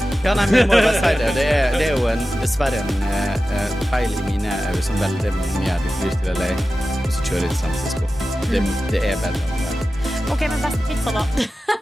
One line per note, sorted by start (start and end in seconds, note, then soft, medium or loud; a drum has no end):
0.00 0.21 G1 loud
0.00 1.47 D3 medium
0.00 1.47 G3 medium
0.00 5.16 B3 medium
0.00 0.20 B3 medium
0.00 0.20 D4 medium
0.00 8.85 G4 medium
0.00 0.20 G4 medium
0.00 0.20 D5 medium
0.00 0.20 G5 medium
0.00 closed hi-hat soft
0.00 shaker medium
0.12 kick loud
0.12 snare loud
0.12 closed hi-hat medium
0.12 shaker medium
0.24 0.45 G1 loud
0.24 0.38 B3 medium
0.24 0.38 D4 medium
0.24 0.38 G4 medium
0.24 0.38 D5 medium
0.24 0.38 G5 loud
0.24 closed hi-hat soft
0.24 shaker soft
0.35 open hi-hat loud
0.47 0.79 G1 loud
0.47 0.61 B3 medium
0.47 0.61 D4 medium
0.47 0.61 G4 medium
0.47 0.61 D5 medium
0.47 0.61 G5 loud
0.47 shaker medium
0.58 kick loud
0.58 closed hi-hat medium
0.58 shaker medium
0.70 open hi-hat medium
0.70 shaker soft
0.81 1.14 G1 loud
0.81 1.13 B3 medium
0.81 1.13 D4 medium
0.81 1.13 G4 medium
0.81 1.13 D5 medium
0.81 1.13 G5 medium
0.81 1.13 G5 loud
0.81 open hi-hat loud
0.93 closed hi-hat soft
0.93 shaker medium
1.04 kick loud
1.04 snare loud
1.04 closed hi-hat medium
1.04 shaker medium
1.16 1.48 G1 loud
1.16 1.48 B3 medium
1.16 1.48 D4 medium
1.16 1.48 G4 medium
1.16 1.48 D5 medium
1.16 1.48 A5 loud
1.16 closed hi-hat soft
1.16 shaker soft
1.28 open hi-hat loud
1.39 closed hi-hat soft
1.39 shaker medium
1.51 1.83 G1 medium
1.51 5.16 E3 medium
1.51 8.85 G3 medium
1.51 1.74 B3 loud
1.51 1.74 E4 medium
1.51 1.74 G4 loud
1.51 1.74 E5 loud
1.51 1.74 G5 loud
1.51 kick loud
1.51 closed hi-hat medium
1.51 shaker medium
1.62 closed hi-hat soft
1.62 shaker soft
1.74 open hi-hat loud
1.85 2.06 G1 medium
1.85 2.05 B3 medium
1.85 2.05 E4 medium
1.85 2.05 G4 medium
1.85 2.05 E5 medium
1.85 2.05 G5 medium
1.85 closed hi-hat soft
1.85 shaker medium
1.97 kick loud
1.97 snare loud
1.97 closed hi-hat medium
1.97 shaker medium
2.08 2.29 G1 loud
2.08 2.23 B3 medium
2.08 2.23 E4 medium
2.08 2.23 G4 medium
2.08 2.23 E5 medium
2.08 2.23 G5 loud
2.08 closed hi-hat soft
2.08 shaker soft
2.20 open hi-hat loud
2.31 2.64 G1 loud
2.31 2.46 B3 medium
2.31 2.46 E4 medium
2.31 2.46 G4 medium
2.31 2.46 E5 medium
2.31 2.46 G5 loud
2.31 closed hi-hat soft
2.31 shaker medium
2.43 kick loud
2.43 closed hi-hat medium
2.43 shaker medium
2.55 closed hi-hat soft
2.55 shaker soft
2.66 2.98 G1 loud
2.66 2.98 B3 medium
2.66 2.98 E4 medium
2.66 2.98 G4 medium
2.66 2.98 E5 medium
2.66 2.98 G5 medium
2.66 open hi-hat loud
2.78 closed hi-hat soft
2.78 shaker medium
2.89 kick loud
2.89 snare loud
2.89 closed hi-hat medium
2.89 shaker medium
3.01 3.33 G1 loud
3.01 3.33 B3 medium
3.01 3.33 E4 medium
3.01 3.33 G4 medium
3.01 3.33 E5 medium
3.01 3.32 A5 loud
3.01 3.33 A5 loud
3.01 closed hi-hat soft
3.01 shaker soft
3.12 open hi-hat loud
3.24 closed hi-hat soft
3.24 shaker medium
3.35 3.68 G1 loud
3.35 3.58 B3 loud
3.35 3.58 E4 medium
3.35 3.58 G4 medium
3.35 3.58 E5 medium
3.35 3.58 G5 loud
3.35 kick loud
3.35 closed hi-hat medium
3.35 shaker medium
3.47 closed hi-hat soft
3.47 shaker soft
3.58 open hi-hat loud
3.70 3.91 G1 loud
3.70 3.90 B3 medium
3.70 3.90 E4 medium
3.70 3.90 G4 medium
3.70 3.90 E5 medium
3.70 3.89 G5 medium
3.70 3.90 G5 medium
3.70 shaker medium
3.81 kick loud
3.81 snare loud
3.81 closed hi-hat medium
3.81 shaker medium
3.93 4.14 G1 loud
3.93 4.07 B3 medium
3.93 4.07 E4 medium
3.93 4.07 G4 medium
3.93 4.07 E5 medium
3.93 4.07 G5 loud
3.93 closed hi-hat soft
3.93 shaker soft
4.05 open hi-hat loud
4.16 4.48 G1 loud
4.16 4.30 B3 loud
4.16 4.30 E4 medium
4.16 4.30 G4 medium
4.16 4.30 E5 medium
4.16 4.30 G5 loud
4.16 shaker medium
4.28 kick loud
4.28 closed hi-hat medium
4.28 shaker medium
4.39 open hi-hat medium
4.39 shaker soft
4.50 4.83 G1 loud
4.50 4.83 B3 medium
4.50 4.82 E4 medium
4.50 4.83 G4 medium
4.50 4.82 E5 medium
4.50 4.82 G5 medium
4.50 4.82 G5 loud
4.50 open hi-hat loud
4.63 shaker medium
4.74 kick loud
4.74 snare loud
4.74 closed hi-hat medium
4.74 shaker medium
4.85 5.18 G2 loud
4.85 5.17 B3 medium
4.85 5.17 E4 medium
4.85 5.17 G4 medium
4.85 5.17 E5 medium
4.85 5.17 A5 loud
4.85 closed hi-hat soft
4.85 shaker soft
4.97 open hi-hat loud
5.09 closed hi-hat soft
5.09 shaker medium
5.20 5.52 C2 loud
5.20 11.40 E3 medium
5.20 5.43 G3 loud
5.20 5.43 C4 loud
5.20 8.85 C4 medium
5.20 5.43 E4 loud
5.20 5.43 C5 loud
5.20 5.43 E5 loud
5.20 kick loud
5.20 closed hi-hat medium
5.20 shaker medium
5.32 closed hi-hat soft
5.32 shaker soft
5.43 open hi-hat loud
5.54 5.75 C2 medium
5.54 5.74 G3 medium
5.54 5.74 C4 medium
5.54 5.74 E4 medium
5.54 5.74 C5 medium
5.54 5.74 A5 medium
5.54 closed hi-hat soft
5.54 shaker medium
5.66 kick loud
5.66 snare loud
5.66 closed hi-hat medium
5.66 shaker medium
5.78 5.98 C2 loud
5.78 5.92 G3 medium
5.78 5.92 C4 medium
5.78 5.92 E4 medium
5.78 5.92 C5 medium
5.78 5.92 A5 loud
5.78 closed hi-hat soft
5.78 shaker soft
5.89 open hi-hat loud
6.01 6.33 C2 loud
6.01 6.15 G3 loud
6.01 6.15 C4 medium
6.01 6.15 E4 medium
6.01 6.15 C5 medium
6.01 6.15 E5 loud
6.01 closed hi-hat soft
6.01 shaker medium
6.12 kick loud
6.12 closed hi-hat medium
6.12 shaker medium
6.24 closed hi-hat soft
6.24 shaker soft
6.35 6.68 C2 loud
6.35 6.67 G3 medium
6.35 6.67 C4 medium
6.35 6.67 E4 medium
6.35 6.67 C5 medium
6.35 6.67 E5 medium
6.35 open hi-hat loud
6.47 closed hi-hat soft
6.47 shaker medium
6.58 kick loud
6.58 snare loud
6.58 closed hi-hat medium
6.58 shaker medium
6.70 7.02 C2 loud
6.70 7.02 G3 medium
6.70 7.02 C4 medium
6.70 7.02 E4 medium
6.70 7.02 C5 medium
6.70 7.02 G5 loud
6.70 closed hi-hat soft
6.70 shaker soft
6.81 open hi-hat loud
6.94 shaker medium
7.04 7.37 C2 loud
7.04 7.27 G3 loud
7.04 7.27 C4 loud
7.04 7.27 E4 loud
7.04 7.27 C5 loud
7.04 7.27 E5 loud
7.04 kick loud
7.04 closed hi-hat medium
7.04 shaker medium
7.16 closed hi-hat soft
7.16 shaker soft
7.28 open hi-hat loud
7.39 7.60 C2 medium
7.39 7.59 G3 medium
7.39 7.59 C4 medium
7.39 7.59 E4 medium
7.39 7.59 C5 medium
7.39 7.59 A5 medium
7.39 shaker medium
7.50 kick loud
7.50 snare loud
7.50 closed hi-hat medium
7.50 shaker medium
7.62 7.83 C2 loud
7.62 7.76 G3 medium
7.62 7.76 C4 medium
7.62 7.76 E4 medium
7.62 7.76 C5 medium
7.62 7.76 A5 loud
7.62 closed hi-hat soft
7.62 shaker soft
7.73 open hi-hat loud
7.85 8.18 C2 loud
7.85 8.00 G3 loud
7.85 8.00 C4 medium
7.85 8.00 E4 medium
7.85 8.00 C5 medium
7.85 8.00 E5 loud
7.85 shaker medium
7.97 kick loud
7.97 closed hi-hat medium
7.97 shaker medium
8.08 open hi-hat medium
8.08 shaker soft
8.20 8.52 C2 loud
8.20 8.52 G3 medium
8.20 8.52 C4 medium
8.20 8.52 E4 medium
8.20 8.52 C5 medium
8.20 8.52 E5 medium
8.20 open hi-hat loud
8.31 closed hi-hat soft
8.31 shaker medium
8.42 kick loud
8.42 snare loud
8.42 closed hi-hat medium
8.42 shaker medium
8.54 8.87 C2 loud
8.54 8.86 G3 loud
8.54 8.86 C4 medium
8.54 8.86 E4 medium
8.54 8.86 C5 medium
8.54 8.86 G5 loud
8.54 closed hi-hat soft
8.54 shaker soft
8.66 open hi-hat loud
8.77 closed hi-hat soft
8.77 shaker medium
8.89 9.21 A1 loud
8.89 11.40 C3 medium
8.89 11.40 A3 medium
8.89 9.12 A3 loud
8.89 9.12 C4 loud
8.89 10.72 E4 medium
8.89 9.12 E4 medium
8.89 9.12 C5 loud
8.89 9.12 E5 loud
8.89 kick loud
8.89 closed hi-hat medium
8.89 shaker medium
9.00 closed hi-hat soft
9.00 shaker soft
9.12 open hi-hat loud
9.23 9.44 A1 loud
9.23 9.43 A3 medium
9.23 9.43 C4 medium
9.23 9.43 E4 medium
9.23 9.43 C5 medium
9.23 9.43 G5 medium
9.23 closed hi-hat soft
9.23 shaker medium
9.35 kick loud
9.35 snare loud
9.35 closed hi-hat medium
9.35 shaker medium
9.47 9.68 A1 loud
9.47 9.61 A3 medium
9.47 9.61 C4 medium
9.47 9.61 E4 medium
9.47 9.61 C5 medium
9.47 9.61 G5 loud
9.47 closed hi-hat soft
9.47 shaker soft
9.58 open hi-hat loud
9.70 10.02 A1 loud
9.70 9.84 A3 loud
9.70 9.84 C4 medium
9.70 9.84 E4 medium
9.70 9.84 C5 medium
9.70 9.84 E5 loud
9.70 closed hi-hat soft
9.70 shaker medium
9.81 kick loud
9.81 closed hi-hat medium
9.81 shaker medium
9.93 closed hi-hat soft
9.93 shaker soft
10.04 10.37 A1 loud
10.04 10.36 A3 medium
10.04 10.36 C4 medium
10.04 10.36 E4 medium
10.04 10.36 C5 medium
10.04 10.36 E5 medium
10.04 open hi-hat loud
10.17 shaker medium
10.27 kick loud
10.27 snare loud
10.27 closed hi-hat medium
10.27 shaker medium
10.39 10.71 A1 loud
10.39 10.71 A3 medium
10.39 10.71 C4 medium
10.39 10.71 E4 medium
10.39 10.71 C5 medium
10.39 10.71 F#5 loud
10.39 closed hi-hat soft
10.39 shaker soft
10.51 open hi-hat loud
10.62 closed hi-hat soft
10.62 shaker medium
10.74 11.06 A1 loud
10.74 10.97 A3 loud
10.74 10.97 C4 loud
10.74 11.40 D4 medium
10.74 10.97 E4 loud
10.74 10.97 C5 medium
10.74 10.97 E5 loud
10.74 kick loud
10.74 closed hi-hat medium
10.74 shaker medium
10.85 closed hi-hat soft
10.85 shaker soft
10.97 open hi-hat loud
11.08 11.29 A1 loud
11.08 11.28 A3 medium
11.08 11.28 C4 medium
11.08 11.28 E4 medium
11.08 11.28 C5 medium
11.08 11.28 G5 medium
11.08 closed hi-hat soft
11.08 shaker medium
11.19 kick loud
11.19 snare loud
11.19 closed hi-hat medium
11.19 shaker medium
11.31 11.40 A1 loud
11.31 11.40 A3 medium
11.31 11.40 C4 medium
11.31 11.40 E4 medium
11.31 11.40 C5 medium
11.31 11.40 G5 loud
11.31 closed hi-hat soft
11.31 shaker soft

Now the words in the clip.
Ja, nei, men jeg må jo bare si det. Det er, det er jo en, dessverre en eh, eh, feil i mine øyne, som veldig mange gjør. De flyr til LA, og så kjører de til San Francisco. Det, Mm. det er bedre andre veien. OK, men beste pizza, da?